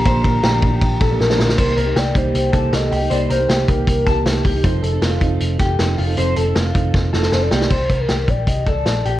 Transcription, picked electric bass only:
\new Staff \with { instrumentName = "Picked electric bass" } { \clef bass \time 4/4 \key c \dorian \tempo 4 = 157 bes,,8 bes,,8 bes,,8 bes,,8 bes,,8 bes,,8 bes,,8 bes,,8 | c,8 c,8 c,8 c,8 c,8 c,8 c,8 c,8 | c,8 c,8 c,8 c,8 c,8 c,8 c,8 c,8 | f,,8 f,,8 f,,8 f,,8 f,,8 f,,8 f,,8 f,,8 |
f,,8 f,,8 f,,8 f,,8 f,,8 f,,8 f,,8 c,8 | c,8 c,8 c,8 bes,,8 c,8 c,8 bes,,8 bes,,8 | }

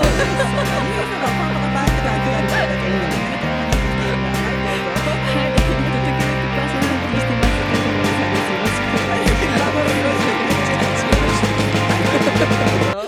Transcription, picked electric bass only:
\new Staff \with { instrumentName = "Picked electric bass" } { \clef bass \time 3/4 \key c \minor \tempo 4 = 97 c,2 c,4 | c,2 bes,,8 ees,8 | c,2 c,4 | c,2 f,8 bes,,8 |
g,,2 g,,4 | g,,2 g,,4 | aes,,2 aes,,4 | }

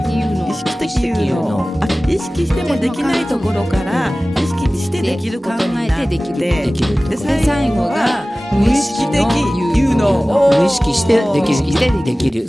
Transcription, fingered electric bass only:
\new Staff \with { instrumentName = "Fingered electric bass" } { \clef bass \time 4/4 \key ees \minor \tempo 4 = 98 ees,8. r4 f,16 r8. ees,16 ees,8 r16 ees,16 | f,8. r8. ges,8 r8. f,16 f,8 ges,8~ | ges,8. r4 des,16 r8. ees,16 des,8 r16 aes,,16 | bes,,8. r4 c,16 r8. bes,,16 bes,,8 r16 d,16 |
ees,8. r4 f,16 r8. ees,16 ees,8 r16 ees,16 | }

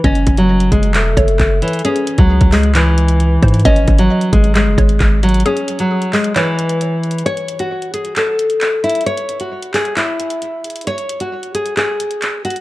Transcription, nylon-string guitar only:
\new Staff \with { instrumentName = "Nylon-string guitar" } { \time 4/4 \key gis \phrygian \tempo 4 = 133 cis'8. fis8. gis8 a4. e8 | cis'8. fis8. gis8 e2 | cis'8. fis8. gis8 gis4. fis8 | cis'8. fis8. gis8 e2 |
cis''8. fis'8. gis'8 a'4. e'8 | cis''8. fis'8. gis'8 e'2 | cis''8. fis'8. gis'8 gis'4. fis'8 | }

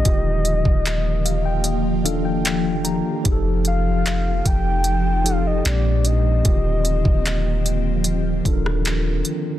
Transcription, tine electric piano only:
\new Staff \with { instrumentName = "Tine electric piano" } { \time 4/4 \key ees \lydian \tempo 4 = 75 << { r4. f''16 g''16 ees''8 f''16 g''16 g''8 bes''8 | r1 | r1 | } \\ { <d ees f' g'>4~ <d ees f' g'>16 r4 r16 <ees d' f' a'>4 r8 | <f ees' g' aes' a'>4~ <f ees' g' aes' a'>16 r4 r16 <f ees' g' a'>8 <bes, aes c' d' g'>4 | <d ees f' g'>4~ <d ees f' g'>16 r4 r16 <ees d' f' a' bes'>4 r8 | } >> }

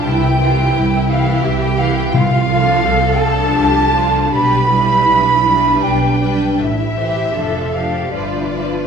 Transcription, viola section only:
\new Staff \with { instrumentName = "Viola section" } { \time 3/4 \key c \major \tempo 4 = 80 <e e'>8 <e e'>4 <e e'>4 <e e'>8 | r8 <f d'>4 <f d'>4 <f d'>8 | <g d'>8 <g d'>4 <g d'>4 <g d'>8 | r8 <e e'>8 <f d'>8 <f d'>8 <f d'>8 <f d'>8 | }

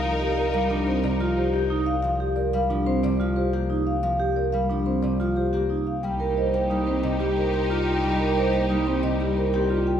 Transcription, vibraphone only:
\new Staff \with { instrumentName = "Vibraphone" } { \time 6/4 \key c \minor \tempo 4 = 180 r8 g'8 bes'8 r8 d'8 c'8 r8 f'8 g'8 r8 ees'8 r8 | r8 g'8 bes'8 r8 d'8 c'8 r8 f'8 g'8 r8 ees'8 r8 | r8 g'8 bes'8 r8 d'8 c'8 r8 f'8 g'8 r8 ees'8 r8 | r8 bes'8 c''8 r8 ees'8 c'8 r8 g'8 bes'8 r8 f'8 r8 |
r8 bes'8 c''8 r8 ees'8 c'8 r8 g'8 bes'8 r8 f'8 r8 | }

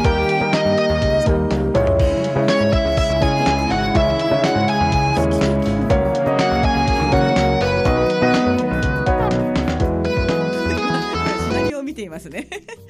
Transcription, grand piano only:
\new Staff \with { instrumentName = "Grand piano" } { \time 4/4 \key b \major \tempo 4 = 123 <g ais dis' ais'>8. <g ais dis' ais'>4. r16 <g ais dis' ais'>4 <gis cis' e' cis''>8~ | <gis cis' e' cis''>8. <gis cis' e' cis''>4. r16 <gis cis' e' cis''>4~ <gis cis' e' cis''>16 r16 | <gis cis' e' cis''>8. <gis cis' e' cis''>4. r16 <gis cis' e' cis''>4~ <gis cis' e' cis''>16 r16 | <ais cis' fis' cis''>8. <ais cis' fis' dis''>4. r16 <ais cis' fis' cis''>4~ <ais cis' fis' cis''>16 r16 |
<b dis' fis' dis''>8. <b dis' fis' dis''>4. r16 <b dis' fis' cis''>4~ <b dis' fis' cis''>16 r16 | \key e \major <gis e' fis' b'>4 <gis e' fis' gis'>4.~ <gis e' fis' gis'>16 r8. <gis e' fis' b'>8 | }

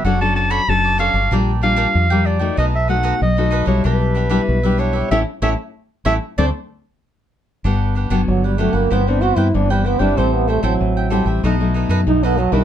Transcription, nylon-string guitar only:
\new Staff \with { instrumentName = "Nylon-string guitar" } { \time 4/4 \key d \major \tempo 4 = 95 << { <cis' d' a'>16 <cis' d' a'>8. <cis' d' a'>8 <cis' d' a'>16 r16 <g d' f'>16 r16 <g d' f'>8. <g d' f'>8 <a ees' fis'>16~ | <a ees' fis'>16 r16 <a dis' fis'>8 r16 <a dis' fis'>8 <g d' e'>4 <g d' e'>8 <g d' e'>8. | <a cis' e'>8 <a cis' e'>8 r8 <a cis' e'>8 <a c' d'>8 r4. | \key g \major <b d'>8. <fis b d'>8. <fis b d'>8 <e b c'>16 <e b c'>8. <e b c'>8. <g c' e'>16~ |
<g c' e'>8. <c' e'>8. <g c' e'>8 <fis a dis'>16 <fis a dis'>8. <fis a dis'>8 r16 <g d' e'>16 | } \\ { fis4 fis4 bes,4 f4 | b,4 fis4 b,4 b,4 | r1 | g,4 d4 g,4 g,4 |
a,4 e4 b,4 fis,4 | } >> }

